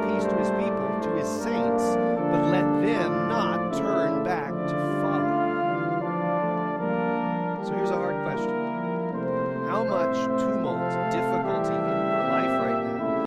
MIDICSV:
0, 0, Header, 1, 5, 480
1, 0, Start_track
1, 0, Key_signature, -2, "minor"
1, 0, Tempo, 769231
1, 1355, Time_signature, 3, 2, 24, 8
1, 3269, Tempo, 776197
1, 8226, End_track
2, 0, Start_track
2, 0, Title_t, "Trumpet"
2, 0, Program_c, 0, 56
2, 0, Note_on_c, 0, 70, 77
2, 139, Note_off_c, 0, 70, 0
2, 143, Note_on_c, 0, 72, 72
2, 381, Note_off_c, 0, 72, 0
2, 385, Note_on_c, 0, 74, 65
2, 629, Note_on_c, 0, 72, 69
2, 638, Note_off_c, 0, 74, 0
2, 867, Note_off_c, 0, 72, 0
2, 871, Note_on_c, 0, 70, 72
2, 1105, Note_off_c, 0, 70, 0
2, 1109, Note_on_c, 0, 74, 70
2, 1347, Note_off_c, 0, 74, 0
2, 1350, Note_on_c, 0, 69, 78
2, 1822, Note_off_c, 0, 69, 0
2, 1830, Note_on_c, 0, 74, 69
2, 2297, Note_off_c, 0, 74, 0
2, 2314, Note_on_c, 0, 76, 74
2, 2616, Note_off_c, 0, 76, 0
2, 2785, Note_on_c, 0, 74, 77
2, 3243, Note_off_c, 0, 74, 0
2, 3271, Note_on_c, 0, 77, 70
2, 3742, Note_off_c, 0, 77, 0
2, 3748, Note_on_c, 0, 74, 70
2, 4225, Note_off_c, 0, 74, 0
2, 4229, Note_on_c, 0, 70, 69
2, 4692, Note_off_c, 0, 70, 0
2, 4711, Note_on_c, 0, 70, 68
2, 5656, Note_off_c, 0, 70, 0
2, 5677, Note_on_c, 0, 72, 67
2, 6150, Note_on_c, 0, 76, 68
2, 6159, Note_off_c, 0, 72, 0
2, 6386, Note_off_c, 0, 76, 0
2, 6389, Note_on_c, 0, 76, 69
2, 6620, Note_off_c, 0, 76, 0
2, 6624, Note_on_c, 0, 77, 75
2, 7094, Note_off_c, 0, 77, 0
2, 7100, Note_on_c, 0, 76, 94
2, 7959, Note_off_c, 0, 76, 0
2, 8064, Note_on_c, 0, 76, 74
2, 8226, Note_off_c, 0, 76, 0
2, 8226, End_track
3, 0, Start_track
3, 0, Title_t, "Flugelhorn"
3, 0, Program_c, 1, 56
3, 0, Note_on_c, 1, 57, 69
3, 861, Note_off_c, 1, 57, 0
3, 865, Note_on_c, 1, 62, 67
3, 1341, Note_off_c, 1, 62, 0
3, 1360, Note_on_c, 1, 62, 79
3, 1826, Note_off_c, 1, 62, 0
3, 1838, Note_on_c, 1, 65, 68
3, 2210, Note_off_c, 1, 65, 0
3, 2316, Note_on_c, 1, 64, 66
3, 2616, Note_off_c, 1, 64, 0
3, 2794, Note_on_c, 1, 65, 84
3, 3755, Note_on_c, 1, 62, 63
3, 3765, Note_off_c, 1, 65, 0
3, 4231, Note_off_c, 1, 62, 0
3, 4235, Note_on_c, 1, 62, 59
3, 4695, Note_off_c, 1, 62, 0
3, 4718, Note_on_c, 1, 67, 59
3, 5191, Note_on_c, 1, 64, 55
3, 5201, Note_off_c, 1, 67, 0
3, 5675, Note_off_c, 1, 64, 0
3, 5679, Note_on_c, 1, 72, 75
3, 6521, Note_off_c, 1, 72, 0
3, 6626, Note_on_c, 1, 69, 79
3, 7095, Note_off_c, 1, 69, 0
3, 7101, Note_on_c, 1, 67, 71
3, 7338, Note_off_c, 1, 67, 0
3, 7341, Note_on_c, 1, 67, 81
3, 8048, Note_off_c, 1, 67, 0
3, 8064, Note_on_c, 1, 64, 71
3, 8226, Note_off_c, 1, 64, 0
3, 8226, End_track
4, 0, Start_track
4, 0, Title_t, "Euphonium"
4, 0, Program_c, 2, 58
4, 0, Note_on_c, 2, 55, 92
4, 619, Note_off_c, 2, 55, 0
4, 637, Note_on_c, 2, 57, 80
4, 871, Note_off_c, 2, 57, 0
4, 883, Note_on_c, 2, 58, 97
4, 1350, Note_off_c, 2, 58, 0
4, 1360, Note_on_c, 2, 53, 79
4, 1592, Note_off_c, 2, 53, 0
4, 1599, Note_on_c, 2, 55, 70
4, 1831, Note_off_c, 2, 55, 0
4, 1838, Note_on_c, 2, 53, 69
4, 2069, Note_off_c, 2, 53, 0
4, 2073, Note_on_c, 2, 53, 70
4, 2305, Note_off_c, 2, 53, 0
4, 2313, Note_on_c, 2, 57, 72
4, 2545, Note_off_c, 2, 57, 0
4, 2557, Note_on_c, 2, 57, 73
4, 2788, Note_off_c, 2, 57, 0
4, 2796, Note_on_c, 2, 53, 66
4, 3028, Note_off_c, 2, 53, 0
4, 3036, Note_on_c, 2, 55, 65
4, 3273, Note_on_c, 2, 57, 67
4, 3283, Note_off_c, 2, 55, 0
4, 3511, Note_off_c, 2, 57, 0
4, 3515, Note_on_c, 2, 55, 62
4, 3751, Note_on_c, 2, 53, 71
4, 3760, Note_off_c, 2, 55, 0
4, 3987, Note_off_c, 2, 53, 0
4, 3990, Note_on_c, 2, 57, 63
4, 4230, Note_off_c, 2, 57, 0
4, 4233, Note_on_c, 2, 58, 73
4, 4612, Note_off_c, 2, 58, 0
4, 4717, Note_on_c, 2, 55, 70
4, 5197, Note_on_c, 2, 58, 73
4, 5206, Note_off_c, 2, 55, 0
4, 5665, Note_off_c, 2, 58, 0
4, 5668, Note_on_c, 2, 57, 60
4, 5908, Note_off_c, 2, 57, 0
4, 5910, Note_on_c, 2, 57, 63
4, 6140, Note_off_c, 2, 57, 0
4, 6144, Note_on_c, 2, 60, 65
4, 6624, Note_on_c, 2, 53, 73
4, 6634, Note_off_c, 2, 60, 0
4, 6863, Note_on_c, 2, 57, 75
4, 6872, Note_off_c, 2, 53, 0
4, 7097, Note_off_c, 2, 57, 0
4, 7101, Note_on_c, 2, 55, 79
4, 7580, Note_on_c, 2, 60, 80
4, 7590, Note_off_c, 2, 55, 0
4, 7819, Note_on_c, 2, 58, 73
4, 7828, Note_off_c, 2, 60, 0
4, 8060, Note_off_c, 2, 58, 0
4, 8064, Note_on_c, 2, 57, 78
4, 8226, Note_off_c, 2, 57, 0
4, 8226, End_track
5, 0, Start_track
5, 0, Title_t, "Tuba"
5, 0, Program_c, 3, 58
5, 0, Note_on_c, 3, 43, 70
5, 146, Note_off_c, 3, 43, 0
5, 151, Note_on_c, 3, 46, 65
5, 393, Note_on_c, 3, 45, 69
5, 402, Note_off_c, 3, 46, 0
5, 632, Note_on_c, 3, 43, 68
5, 641, Note_off_c, 3, 45, 0
5, 873, Note_off_c, 3, 43, 0
5, 879, Note_on_c, 3, 43, 64
5, 1112, Note_off_c, 3, 43, 0
5, 1119, Note_on_c, 3, 41, 72
5, 1352, Note_off_c, 3, 41, 0
5, 1364, Note_on_c, 3, 50, 97
5, 1829, Note_off_c, 3, 50, 0
5, 1841, Note_on_c, 3, 45, 87
5, 2303, Note_off_c, 3, 45, 0
5, 2316, Note_on_c, 3, 49, 87
5, 2617, Note_off_c, 3, 49, 0
5, 2792, Note_on_c, 3, 50, 83
5, 3487, Note_off_c, 3, 50, 0
5, 3512, Note_on_c, 3, 52, 79
5, 3753, Note_on_c, 3, 53, 86
5, 3762, Note_off_c, 3, 52, 0
5, 4234, Note_off_c, 3, 53, 0
5, 4238, Note_on_c, 3, 55, 62
5, 4462, Note_off_c, 3, 55, 0
5, 4475, Note_on_c, 3, 53, 62
5, 4711, Note_off_c, 3, 53, 0
5, 4715, Note_on_c, 3, 52, 60
5, 4951, Note_off_c, 3, 52, 0
5, 4954, Note_on_c, 3, 50, 56
5, 5193, Note_off_c, 3, 50, 0
5, 5196, Note_on_c, 3, 55, 57
5, 5438, Note_on_c, 3, 53, 64
5, 5448, Note_off_c, 3, 55, 0
5, 5674, Note_on_c, 3, 48, 75
5, 5683, Note_off_c, 3, 53, 0
5, 6146, Note_off_c, 3, 48, 0
5, 6150, Note_on_c, 3, 45, 70
5, 6618, Note_off_c, 3, 45, 0
5, 6626, Note_on_c, 3, 48, 79
5, 7095, Note_off_c, 3, 48, 0
5, 7102, Note_on_c, 3, 52, 87
5, 7479, Note_off_c, 3, 52, 0
5, 7584, Note_on_c, 3, 46, 89
5, 8055, Note_off_c, 3, 46, 0
5, 8059, Note_on_c, 3, 49, 78
5, 8226, Note_off_c, 3, 49, 0
5, 8226, End_track
0, 0, End_of_file